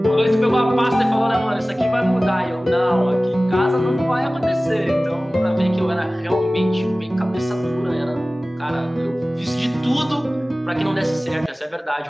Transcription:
<<
  \new Staff \with { instrumentName = "Nylon-string guitar" } { \time 4/4 \key b \phrygian \tempo 4 = 66 a'8 g'8 g''8 fis''8 e''8 dis''8 b'4 | fis'8 e'8 e''8 d''8 c''4 a'4 | fis'2. r4 | }
  \new Staff \with { instrumentName = "Nylon-string guitar" } { \time 4/4 \key b \phrygian c16 a16 c'16 b16 a16 c'16 a16 c'16 b,16 fis16 fis'16 e'16 fis'16 fis16 b16 fis16 | c16 e16 e'16 d'16 e'16 e16 c'16 e16 a,16 fis16 fis'16 e'16 fis'16 fis16 a16 fis16 | b,16 e16 e'16 d'16 e'16 e16 b16 e16 b,16 dis16 dis'16 c'16 dis'16 dis16 b16 dis16 | }
>>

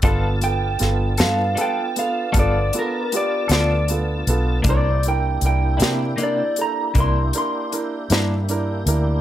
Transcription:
<<
  \new Staff \with { instrumentName = "Clean electric guitar" } { \time 12/8 \key g \mixolydian \tempo 4. = 52 r8 g''4 f''8 g''8 f''8 d''8 bes'8 d''8 d''8 r4 | d''8 g''8 g''4 d''8 bes''8 c'''8 c'''8 r2 | }
  \new Staff \with { instrumentName = "Grand piano" } { \time 12/8 \key g \mixolydian <b f' a'>8 <b f' a'>8 <b f' a'>8 <b f' a'>8 <b f' a'>8 <b f' a'>8 <b f' a'>8 <b f' a'>8 <b f' g'>8 <b f' a'>8 <b f' a'>8 <b f' a'>8 | <d' e' bes'>8 <d' e' bes'>8 <d' e' bes'>8 <d' e' bes'>8 <d' e' bes'>8 <d' e' a'>8 <d' e' bes'>8 <d' e' bes'>8 <d' e' bes'>8 <d' e' bes'>8 <d' e' bes'>8 <d' e' bes'>8 | }
  \new Staff \with { instrumentName = "Tonewheel organ" } { \time 12/8 \key g \mixolydian <b d' f' a''>1. | <bes d' e' g'>1. | }
  \new Staff \with { instrumentName = "Clean electric guitar" } { \time 12/8 \key g \mixolydian <g b f' a'>8 r4 <b f' a'>8 <g b f' a'>8 r8 <g b f' a'>8 r4 <b f' a'>8 r4 | <c bes d' e'>8 r4 <bes d' e'>8 <c bes d' e'>8 r8 <c bes d' e'>8 r4 <bes d' e'>8 r4 | }
  \new Staff \with { instrumentName = "Fingered electric bass" } { \clef bass \time 12/8 \key g \mixolydian g,,4 g,,8 g,8 r4 g,,8 r4 d,4 b,,8 | c,4 c,8 c8 r4 c,8 r4 g,4 d,8 | }
  \new DrumStaff \with { instrumentName = "Drums" } \drummode { \time 12/8 <hh bd>8 hh8 <hh sn>8 <hh sn>8 hh8 hh8 <hh bd>8 hh8 hh8 <hh sn>8 hh8 hh8 | <hh bd>8 hh8 hh8 <hh sn>8 hh8 hh8 <hh bd>8 hh8 hh8 <hh sn>8 hh8 hh8 | }
>>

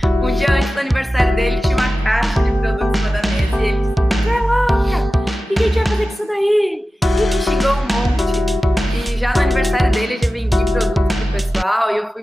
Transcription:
<<
  \new Staff \with { instrumentName = "Synth stab" } { \time 4/4 \key e \minor \tempo 4 = 103 <g e' fis'>8. <g e' fis'>16 r4 <g e' fis'>8. <g e' fis'>16 r4 | <a b g'>8. <a b g'>16 r4 <a b g'>8. <a b g'>16 r4 | <a b g'>8. <a b g'>16 r2. | <g e' fis'>8. <g e' fis'>16 r4 <g e' fis'>8. <g e' fis'>16 r4 |
<g e' fis'>8. <g e' fis'>16 r4 <g e' fis'>8. <g e' fis'>16 r4 | }
  \new Staff \with { instrumentName = "Sub bass" } { \clef bass \time 4/4 \key e \minor e,,8. g,,16 r8 b,,8 e,,8. fis,,8. e,,8 | g,,8. g,,8. a,,8 g,,8. a,,8. g,,8 | g,,8. b,,16 r8 d,8 r2 | e,,8. e,,8. fis,,8 e,,8. fis,,8. e,,8 |
e,,8. g,,16 r8 b,,8 e,,8. fis,,8. e,,8 | }
  \new DrumStaff \with { instrumentName = "Drums" } \drummode { \time 4/4 bd8. bd16 sn8 bd8 bd8. bd16 sn8. sn16 | bd4 sn8 sn16 bd16 r8. bd16 sn4 | bd8. bd16 sn8 <bd sn>8 <bd sn>4 r4 | <cymc hh bd>16 hh16 hh8 <hh sn>8 <hh sn>16 bd16 hh16 hh16 hh16 bd16 <hh sn>8 hh8 |
<hh bd>16 hh16 hh16 bd16 <hh sn>8 <hh bd>8 <hh bd>16 hh16 hh16 bd16 <hh sn>8 hh16 sn16 | }
>>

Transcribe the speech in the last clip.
Um dia antes do aniversário dele, tinha uma caixa de produtos em cima da mesa e ele dizia: Tu é louca? O que, a gente vai fazer com isso daí? E me xingou um monte. E já no aniversário dele, eu já vendi produto para o pessoal e eu fui